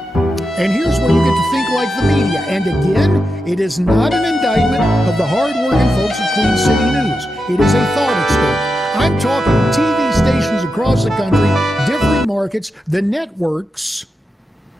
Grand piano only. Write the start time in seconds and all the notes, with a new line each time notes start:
0.15 E2 E3 G3 B3 G4
0.85 B1 B2 E3 G3 B3 G4
1.08 E2 E3 G3 B3 G4
2.02 G1 G2 D3 A3 B3 G4
2.71 D2 D3 A3 B3 G4
2.95 G1 G2 D3 A3 B3 G4
3.87 A1 A2 E3 A3 C#4 A4
4.56 E1 E2 E3 A3 C#4 A4
4.78 A1 A2 E3 A3 C#4 A4
5.72 B1 B2 D#3 F#3 B3 F#4
6.41 F#1 F#2 D#3 F#3 B3 F#4
6.65 D2 D3 A3 C4 F#4
7.59 G1 G2 D3 A3 B3 G4
8.29 D2 D3 A3 B3 G4
8.99 G1 G2 D3 A3 B3 G4
9.46 A1 A2 C3 A3 B3 E4
10.16 E1 E2 C3 A3 B3 E4
10.86 A1 A2 C3 A3 B3 E4
11.32 G1 G2 D3 G3 B3 E4
12.01 D2 D3 G3 B3 E4